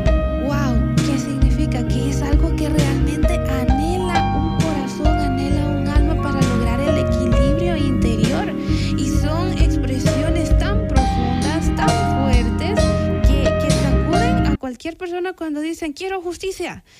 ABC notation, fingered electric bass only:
X:1
M:4/4
L:1/16
Q:1/4=66
K:Fm
V:1 name="Fingered electric bass" clef=bass
C,,2 C,,3 z C,,2 C,,2 C,,2 C,,2 F,,,2 | G,,,2 G,,,3 z G,,,2 G,,,2 G,,,2 G,,,2 F,,,2 | G,,,2 G,,,3 z G,,,2 G,,,2 G,,,2 G,,,2 G,,,2 | F,,,4 F,,,2 F,,2 F,,,2 F,,,2 C,,2 B,,,2 |]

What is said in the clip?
Wow, ¿qué significa? Que es algo que realmente anhela un corazón, anhela un alma para lograr el equilibrio interior. Y son expresiones tan profundas, tan fuertes, que, que sacuden a cualquier persona cuando dicen, quiero justicia,